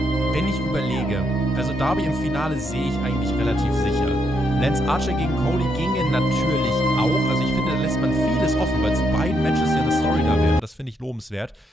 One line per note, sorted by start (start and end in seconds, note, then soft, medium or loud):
0.00 2.67 C2 soft
0.00 0.98 C4 soft
0.00 0.97 D#4 soft
0.00 1.01 C5 soft
0.00 1.01 C6 medium
1.00 2.68 C4 soft
1.00 2.70 D#4 soft
1.00 2.68 D#4 soft
1.00 2.71 D#5 medium
2.69 6.02 C2 soft
2.69 6.03 C2 soft
2.69 4.36 B3 soft
2.69 4.35 D4 soft
2.69 3.53 F4 soft
2.69 3.52 F5 medium
3.53 4.38 G#4 medium
3.53 4.38 G#5 medium
4.37 5.20 B3 soft
4.37 5.20 D4 soft
4.37 5.22 G4 soft
4.37 5.23 G5 medium
5.22 6.05 B3 soft
5.22 6.05 D4 soft
5.22 5.64 F4 soft
5.22 5.65 F5 medium
5.63 6.06 B4 medium
5.63 6.05 B5 medium
6.05 9.32 C2 soft
6.05 9.32 C2 medium
6.05 7.67 C4 soft
6.05 7.67 D#4 medium
6.05 7.70 C5 soft
6.05 7.71 C6 medium
7.69 9.33 C4 soft
7.69 9.32 D#4 medium
7.69 9.33 D#4 medium
7.69 9.35 D#5 medium
9.34 10.60 D#2 medium
9.34 10.60 C4 medium
9.34 10.60 D#4 medium
9.34 10.16 G4 medium
9.34 10.15 G5 medium
10.16 10.60 G#4 medium
10.16 10.60 G#5 medium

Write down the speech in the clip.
wenn ich überlege, also Darby im Finale sehe ich eigentlich relativ sicher. Lance Archer gegen Cody ginge natürlich auch. Also ich finde, da lässt man vieles offen, weil zu beiden Matches ja eine Story da wäre. Das finde ich lobenswert.